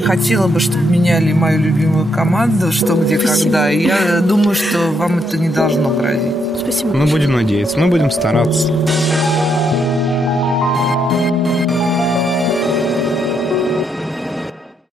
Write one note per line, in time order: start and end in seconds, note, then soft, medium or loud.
0.03 0.51 A#2 soft
0.03 0.52 D3 soft
0.03 0.52 G#3 medium
0.03 1.38 F4 medium
1.08 1.39 A#2 soft
1.08 1.39 D3 soft
1.08 1.40 G#3 soft
2.81 5.53 G#3 medium
2.81 5.53 F#4 medium
2.81 5.54 A#4 medium
2.81 5.54 B4 medium
5.58 8.30 A#3 medium
5.58 8.30 F#4 medium
5.58 8.30 G#4 medium
5.58 7.62 C#5 medium
5.58 7.62 D5 medium
7.64 7.97 C#5 medium
7.99 8.17 E5 medium
8.17 8.50 D5 medium
8.33 9.69 D#3 medium
8.33 9.69 A#3 medium
8.33 9.70 F4 medium
8.33 9.70 F#4 medium
8.33 9.70 G#4 medium
8.33 9.70 C#5 medium
9.22 9.37 G#5 medium
9.37 9.55 F#5 medium
9.57 9.90 F5 medium
9.71 11.07 C3 medium
9.71 11.08 A#3 medium
9.71 11.08 E4 medium
9.71 11.08 G#4 medium
9.71 10.07 D#5 medium
10.07 10.25 F#5 medium
10.27 10.42 G#5 medium
10.43 10.60 A#5 medium
10.61 10.76 C6 medium
10.78 10.95 G#5 medium
10.96 11.28 E5 medium
11.10 12.46 F3 medium
11.10 12.46 B3 medium
11.10 12.47 G#4 medium
11.10 11.80 D#5 medium
11.80 11.98 G#5 medium
11.99 12.14 F5 medium
12.15 12.33 C#5 medium
12.33 12.66 D#5 medium
12.48 13.83 A#3 medium
12.48 13.50 F#4 medium
12.48 13.83 G#4 medium
12.48 13.83 C#5 medium
12.48 13.83 D5 medium
13.51 13.67 F#4 medium